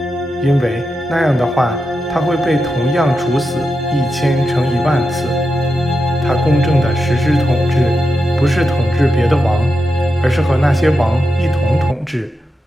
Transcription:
Already playing: F2 C3 F4 C5 F5 G#5
11.79 G#5

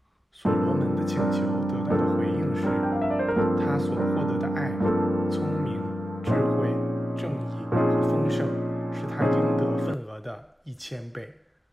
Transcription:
0.45 G2 F3 A#3 C4 A4
1.17 G3 C4 D4 A#4
1.90 G2 F3 A#3 C4 A4
2.63 G3 C4 D4 A#4
2.83 G5
2.92 F5
3.01 E5
3.10 D5
3.19 C5
3.28 A#4
3.36 G2 F3 A#3 C4 A4
3.97 G3 C4 D4 A#4
4.81 G2 F3 A#3
4.85 C4 A4
6.27 A#2 F3 C4 C#4 D#4
6.32 G#4
7.72 A#2 F3 C4 C#4
7.76 D#4 G#4
9.20 A#2 F3 C4 C#4 D#4 G#4

